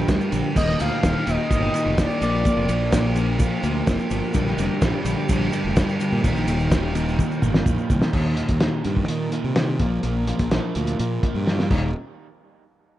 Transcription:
Already playing: A#3 F4 A#4 G5
0.07 D2 G2 D3 G3, kick, snare, ride, shaker
0.21 shaker
0.31 A#1 G2 D3 G3, ride, shaker
0.54 D#1 D#2 A#2 D#3 D#4 D#5, kick, crash, shaker
0.69 snare
0.78 D2 D#2 A#2 D#3 F5, ride, shaker
1.03 D#1 D#2 A#2 D#3, kick, snare, ride, shaker
1.26 D#1 D#2 A#2 D#3 D#5, ride, shaker
1.50 G1 D#2 A#2 D#3, kick, ride, shaker
1.74 D#2 A#2 D#3, ride, shaker
1.86 F1
1.98 D#2 A#2 D#3 D5, kick, snare, ride, shaker
2.10 shaker
2.21 A#1 A#2 F3 A#3 F4 C5 D5, ride, shaker
2.45 A#2 F3 A#3, kick, ride, shaker
2.56 F1
2.68 A#1 A#2 F3 A#3, ride, shaker
2.92 A#2 F3 A#3, kick, snare, ride, shaker
3.15 A#2 F3 A#3, ride, shaker
3.38 A#2 F3 A#3, kick, ride, shaker
3.62 D2 A#2 F3 A#3, ride, shaker
3.86 F1 A#2 F3 A#3, kick, snare, ride, shaker
3.99 shaker
4.10 G1 A#2 F3 A#3, ride, shaker
4.33 A#1 G2 D3 G3 D5 G5, kick, ride, shaker
4.47 snare
4.57 F1 G2 D3 G3, ride, shaker
4.81 A#1 G2 D3 G3, kick, snare, ride, shaker
5.05 A#1 G2 D3 G3, ride, shaker
5.28 A#1 G2 D3 G3, kick, ride, shaker
5.52 G2 D3 G3, ride, shaker
5.64 F1
5.76 G2 D3 G3, kick, snare, ride, shaker
5.89 shaker
5.99 G2 D3 G3, ride, shaker
6.12 A#2
6.22 D#1 D#2 A#2 D#3 D#4 F5 G5, kick, ride, shaker
6.35 A#1, snare, shaker
6.47 D#1 D#2 A#2 D#3, ride, shaker
6.60 shaker
6.70 D#2 A#2 D#3, kick, snare, ride, shaker
6.94 D#2 A#2 D#3, ride, shaker
7.08 shaker
7.18 D#2 A#2 D#3, kick, shaker
7.31 shaker
7.42 G1 D#2 A#2 D#3, mid tom, shaker
7.54 snare, shaker
7.66 A#1 D#2 A#2 D#3, kick, mid tom, shaker
7.78 shaker
7.89 C2 D#2 A#2 D#3, kick, shaker
8.02 snare, shaker
8.13 D#2 A#2 D#3, kick, crash
8.36 D#2 A#2 D#3, closed hi-hat
8.49 D#2, kick, closed hi-hat
8.60 D#2 A#2 D#3, snare, closed hi-hat
8.84 D#2 G2 A#2 D#3, closed hi-hat
8.97 kick
9.08 D#2 A#2 D#3, closed hi-hat
9.31 D#2 A#2 D#3, closed hi-hat
9.44 C3
9.55 D#2 A#2 D#3, snare, closed hi-hat
9.79 A#1 A#2 F3 A#3, kick, closed hi-hat
10.02 A#1 A#2 F3 A#3, closed hi-hat
10.26 A#2 F3 A#3, closed hi-hat
10.39 A#1, kick, closed hi-hat
10.51 A#2 F3 A#3, snare, closed hi-hat
10.75 D2 A#2 F3 A#3, closed hi-hat
10.87 closed hi-hat
10.98 A#2 F3 A#3, closed hi-hat
11.22 A#2 F3 A#3, kick, closed hi-hat
11.35 G2
11.47 A#2 F3 A#3, snare
11.59 snare
11.70 D#1 D#2 A#2 D#3 G3 A#3 D#4, kick, crash

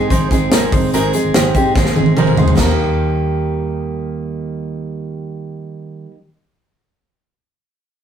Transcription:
Already playing: C4 D#4 G#4
0.10 G#1 G#3 C4 D#4 G#4 C5, kick, closed hi-hat
0.31 G#1 G#3 C4 D#4 G#4, kick, closed hi-hat
0.52 G#1 G#2 D#3 G#3 C4 D#4 G#4 A#4, snare, closed hi-hat
0.72 G1 G#3 C4 D#4 G#4 C5, kick, open hi-hat
0.93 G#1 G#2 D#3 G#3 C4 D#4 G#4 A#4, closed hi-hat
1.13 G#3 C4 D#4 G#4, closed hi-hat
1.24 G#1
1.34 G#1 G#2 D#3 G#3 C4 D#4 G4 G#4, snare, closed hi-hat
1.55 G#2 G#3 C4 D#4 G4 G#4, kick, closed hi-hat
1.76 G#1 G#3 C4 D#4 G#4, kick, snare
1.85 snare
1.96 G#1 G#3 C4 D#4 G#4, high tom
2.06 high tom
2.17 G#1 G#2 D#3 G#3 C4 D#4 G#4 A#4, mid tom
2.27 mid tom
2.37 D2 G#3 C4 D#4 G#4 C5, floor tom
2.48 floor tom
2.55 D#3, kick, snare, china
2.60 G3 A#4
2.64 A#3 D#4
2.71 G4

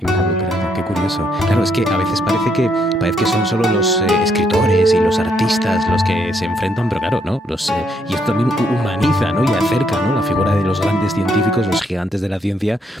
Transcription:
0.05 F#3 F#4 F#5, darbuka dum
0.49 E4 E5, darbuka ka
0.95 D3 D4 D5, darbuka tek
1.17 darbuka ka
1.39 E3 E4 E5, darbuka dum
1.84 D4 D5, darbuka ka
2.28 E3 E4 E5
2.74 darbuka ka
3.18 F#3 F#4 F#5, darbuka ka
3.25 E4
3.32 F#3 F#4 F#5
3.64 F#3 F#4 F#5, darbuka tek
4.04 A3 G#5
4.08 G#3 G#4
4.52 A3 A4 A5, darbuka dum
5.00 darbuka ka
5.44 darbuka tek
5.89 darbuka dum
6.34 darbuka ka
6.78 darbuka tek
7.23 darbuka ka
7.60 D3
7.65 C#3 C#4 C#5, darbuka ka
8.03 E3
8.10 D3 D4 D5, darbuka tek
8.35 darbuka ka
8.49 D4 D5
8.55 C#3 C#4 C#5, darbuka tek
8.80 darbuka ka
8.99 D3 D4 D5, darbuka dum
9.44 E3 E4 E5
9.48 darbuka ka
9.53 D4
9.60 E4 E5
9.90 D3 D4 D5, darbuka tek
10.14 darbuka ka
10.36 darbuka dum
10.78 E3 E5, darbuka ka
10.82 E4
11.17 G#3
11.24 F#3 F#5, darbuka tek
11.28 F#4
11.68 E3 E4 E5

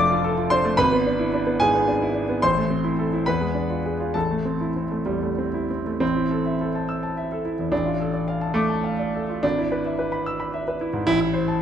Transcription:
Already playing: F1 F2 A3 D4 F4 A4 D5 E5 D6 E6
0.10 F4
0.24 A4
0.37 F4
0.50 D4 C5 C6
0.65 A3
0.77 G#1 B4 B5
0.93 B3
1.06 D4
1.19 E4
1.34 D4
1.47 B3
1.60 G#2 G#4 G#5
1.75 B3
1.88 D4
2.02 E4
2.14 D4
2.29 B3
2.42 A1 C5 C6
2.58 A3
2.71 C4
2.84 E4
2.99 A4
3.13 E4
3.26 E2 B4 B5
3.41 G#3
3.54 D4
3.70 F4
3.85 G#4
4.00 F4
4.14 A1 A4 A5
4.31 A3
4.45 C4
4.61 E4
4.76 C4
4.91 A3
5.06 E2 G3
5.22 A3
5.38 C4
5.54 E4
5.70 C4
5.86 A3
6.00 A1 C4
6.16 E4
6.31 A4
6.46 E5
6.61 A4
6.75 A5
6.89 E6
7.03 A5
7.17 E5
7.32 A4
7.45 E4
7.59 E2
7.72 A1 D4
7.86 F4
8.00 A4
8.13 D5
8.28 F5
8.41 A5
8.54 A3 D6
8.70 A5
8.84 F5
8.99 D5
9.15 A4
9.29 F4
9.43 G#1 D4
9.58 E4
9.72 B4
9.85 E5
9.99 B4
10.12 B5
10.26 E6
10.40 B5
10.54 E5
10.68 B4
10.81 E4
10.93 G#2
11.07 A1 E4
11.20 E4
11.33 C5
11.48 A5

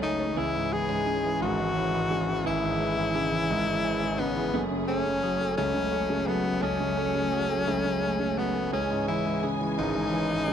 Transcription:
Already playing: C#2 C#3 F#3 A3 C#4 G#4
0.02 A3 D#4
0.20 C#4
0.37 C#2 E3 G#3 E4 G#4
0.55 G#2
0.72 E3 B3 G#4
0.89 G#2 C#4
1.06 C#3 G#4
1.24 E3
1.41 G#1 G#2 G#3 F#4
1.60 G#2
1.76 E3 C#4
1.94 G#2
2.11 C#3 G#3
2.29 E3
2.46 G#1 E3 E4 G#4
2.63 G#2
2.81 E3 C#4
2.98 G#2
3.15 C#3 G#4
3.32 E3
3.50 G#1 G#2 G#3
3.68 G#2
3.84 E3 C#4
4.02 G#2
4.19 C#3 G#3 B3
4.37 E3
4.53 F#1 F#2 F#3 A3 C#4 G#4
4.71 C#3
4.88 A3 C#4
5.06 C#3
5.23 F#3 G#4
5.41 A3
5.57 C#2 C#3 A3 C#4
5.75 C#3
5.92 A3 C#4
6.10 C#3
6.27 F#3 A3 B3
6.45 A3
6.62 C#2 A3 C#4 G#4
6.80 C#3
6.97 A3 C#4
7.15 C#3
7.32 F#3 G#4
7.49 A3
7.67 C#2 C#3 A3
7.85 C#3
8.02 A3 C#4
8.20 C#3
8.37 F#3 A3 B3
8.55 A3
8.72 C#2 E3 G#3 C#4 G#4 G#5
8.91 G#2
9.08 E3 C#4 E4
9.26 G#2
9.43 C#3 G#4
9.61 E3
9.78 G#1 G#2 G#3 D#4
9.95 G#2
10.13 E3 C#4
10.30 G#2
10.48 C#3 G#3

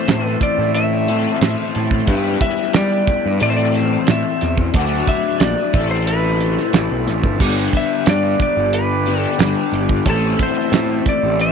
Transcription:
Already playing: A2 E3 C4 E4 A4 C5 E5 A5 C6
0.08 A2, snare, closed hi-hat
0.24 B4
0.41 D5, kick, closed hi-hat
0.58 A2
0.75 E5, closed hi-hat
1.07 A2 E3 C4 E4 A4, closed hi-hat
1.41 A2 E3 C4 E4 A4, snare, closed hi-hat
1.75 A2, closed hi-hat
1.91 kick
2.06 G2 G3 B3 E4 G4 B4 G5 B5, kick, closed hi-hat
2.41 E5, kick, closed hi-hat
2.73 G3 D5, snare, closed hi-hat
3.07 kick, closed hi-hat
3.26 G2
3.39 A2 E3 C4 E4 C5 D5 A5 C6, closed hi-hat
3.43 A4
3.50 C5
3.57 D5
3.74 C5, closed hi-hat
4.07 A2 E5, snare, closed hi-hat
4.41 E2, snare, closed hi-hat
4.57 kick
4.74 D2 D3 F#3 A3 D4 F#4 B4 D5 F#5, kick, closed hi-hat
5.07 E5, kick, closed hi-hat
5.40 A#1 D5, snare, closed hi-hat
5.73 A1 A2 E3 C4 E4 A4 E5 A5, kick, closed hi-hat
5.91 C5
6.07 B4, closed hi-hat
6.40 closed hi-hat
6.58 snare
6.73 A1, snare, closed hi-hat
6.91 B1
7.07 A1, snare, closed hi-hat
7.24 G1, kick
7.39 G1 G2 D3 G3 B3 D4 G4 B4 D5 G5, kick, crash
7.73 E5, kick, closed hi-hat
8.06 G2 D5, snare, closed hi-hat
8.40 D5, kick, closed hi-hat
8.57 G1
8.73 B4, closed hi-hat
9.06 G2 D3 G3 B3 D4 G4, closed hi-hat
9.21 A4
9.38 G1 G2 D3 G3 B3 D4 G4, snare, closed hi-hat
9.72 G1, closed hi-hat
9.89 kick
10.05 A1 A2 E3 C4 E4 A4 C5 E5, kick, closed hi-hat
10.10 A4
10.39 C5, kick, closed hi-hat
10.72 A2, snare, closed hi-hat
11.06 D5, kick, closed hi-hat
11.23 A1
11.39 E5, closed hi-hat

